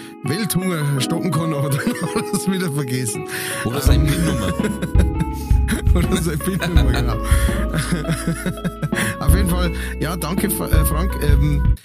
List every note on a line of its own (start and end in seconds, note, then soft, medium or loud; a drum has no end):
0.00 0.56 A3 medium
0.00 0.57 B3 medium
0.00 0.57 C#4 medium
0.00 0.58 E4 medium
0.00 0.59 F#4 medium
0.00 0.25 G#4 medium
0.26 0.63 F#4 medium
0.62 0.67 C#5 loud
0.81 0.97 B4 medium
0.95 3.81 G#3 medium
0.95 3.82 B3 medium
0.95 3.83 D#4 medium
0.95 1.34 D#5 loud
1.00 3.84 E4 medium
1.00 3.85 F#4 medium
1.34 1.52 C#5 medium
1.54 1.69 C#5 medium
1.70 2.07 B4 medium
2.06 3.04 G#4 loud
3.08 3.14 G#4 medium
3.15 3.52 F#4 medium
3.51 3.70 C#5 loud
3.70 3.86 B4 medium
3.84 4.91 C#2 loud
3.84 6.70 B3 medium
3.84 6.71 C#4 medium
3.84 6.72 D#4 medium
3.84 4.23 D#5 loud
3.84 kick loud
3.84 closed hi-hat medium
3.89 6.73 E4 medium
3.89 6.74 G#4 medium
4.22 4.41 C#5 loud
4.22 closed hi-hat medium
4.41 4.53 C#5 medium
4.41 closed hi-hat soft
4.53 4.59 A#4 medium
4.58 4.93 B4 loud
4.58 snare loud
4.58 closed hi-hat medium
4.95 5.48 C#2 loud
4.95 5.13 G#4 medium
4.95 kick medium
4.95 closed hi-hat medium
5.14 5.32 A4 medium
5.14 closed hi-hat medium
5.31 5.43 A4 loud
5.31 closed hi-hat medium
5.43 6.04 G#4 loud
5.50 5.85 C#2 loud
5.50 kick loud
5.50 closed hi-hat medium
5.87 6.72 C#2 loud
5.87 kick medium
5.87 closed hi-hat medium
6.03 6.14 F#4 medium
6.03 snare loud
6.03 closed hi-hat medium
6.23 closed hi-hat soft
6.39 6.46 C#5 loud
6.39 closed hi-hat medium
6.59 6.76 B4 medium
6.59 closed hi-hat medium
6.73 7.13 A1 loud
6.73 9.23 A3 medium
6.73 9.24 B3 medium
6.73 9.25 C#4 medium
6.73 6.86 D#5 loud
6.73 kick loud
6.73 closed hi-hat medium
6.78 9.26 E4 medium
6.78 9.27 G#4 medium
7.11 7.30 G#1 loud
7.11 7.31 C#5 loud
7.11 closed hi-hat medium
7.31 9.25 A1 loud
7.31 7.48 C#5 loud
7.31 kick loud
7.31 closed hi-hat medium
7.48 8.04 D#5 loud
7.48 snare loud
7.48 closed hi-hat medium
7.84 closed hi-hat medium
8.03 8.56 E5 loud
8.03 closed hi-hat medium
8.20 closed hi-hat medium
8.39 closed hi-hat medium
8.57 8.93 E5 loud
8.76 closed hi-hat medium
8.92 9.48 C#5 loud
8.92 snare loud
8.92 closed hi-hat medium
9.12 closed hi-hat soft
9.26 10.69 B1 loud
9.26 11.77 F#3 medium
9.26 11.77 B3 medium
9.26 11.77 C#4 medium
9.26 kick loud
9.26 open hi-hat medium
9.31 11.77 E4 medium
9.31 11.77 A4 medium
9.48 9.54 B4 loud
9.48 closed hi-hat medium
9.65 10.20 A4 loud
9.65 closed hi-hat medium
10.01 closed hi-hat medium
10.20 10.70 A4 medium
10.20 closed hi-hat soft
10.37 snare loud
10.37 closed hi-hat medium
10.73 11.27 B1 loud
10.73 11.10 C#5 loud
10.73 kick medium
10.73 closed hi-hat medium
10.92 closed hi-hat medium
11.09 11.77 B4 loud
11.09 closed hi-hat medium
11.28 11.64 B1 loud
11.28 kick loud
11.28 closed hi-hat medium
11.65 11.77 F#2 loud
11.65 kick medium
11.65 closed hi-hat medium